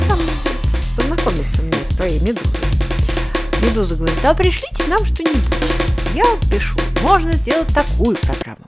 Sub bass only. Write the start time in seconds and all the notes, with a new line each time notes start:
0.10 E1
0.38 D1
0.64 B1
0.82 E1
1.82 D1
2.09 B1
2.63 G1
2.81 E1
2.99 E1
3.27 D1
3.53 B1
3.71 E1
4.71 D1
4.98 B1
5.34 B1
5.44 B1
5.52 E1
5.88 E1
6.16 D1
6.42 B1
6.60 E1
7.61 D1
7.87 B1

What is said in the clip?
там вот познакомиться мне с твоей медузой? Медуза говорит, а пришлите нам что-нибудь. Я пишу, можно сделать такую программу,